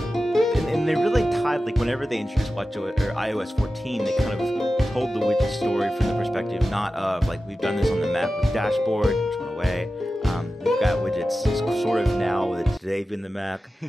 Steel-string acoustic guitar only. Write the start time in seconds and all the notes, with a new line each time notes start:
Already playing: A#2 G#3 G4
0.14 F4
0.35 A#4
0.55 A#2 G4
0.74 F4
0.92 G#3 F4
1.15 A#2 D4
1.53 D4
1.76 F2 D#4
2.14 C4
2.36 F2
2.74 D#4
2.97 F2
3.34 C4
3.58 F2 D#4
3.93 C4
3.99 C5
4.05 D#4
4.17 F2 G4
4.39 F4
4.55 C4
4.60 C5
4.78 F2 G4
5.01 F4
5.21 C5
5.40 F2 G4
5.61 F4
5.77 C4 F4
6.00 A2
6.36 A#2
6.60 C3 E3
6.98 E3
7.21 C3
7.59 G4 C5
7.82 C3 A4
8.04 C5
8.19 G4 D5
8.42 C3 G4
8.64 C5
8.79 G4
9.02 A#2 A#4
9.40 D4
9.63 A#2
10.00 G#4
10.23 A#2
10.60 D4
10.66 C5
10.83 G#2
11.20 G2
11.43 F2 A3 C4 D#4 G#4
11.67 F4
11.87 F4
12.05 F2
12.41 D#4
12.64 F2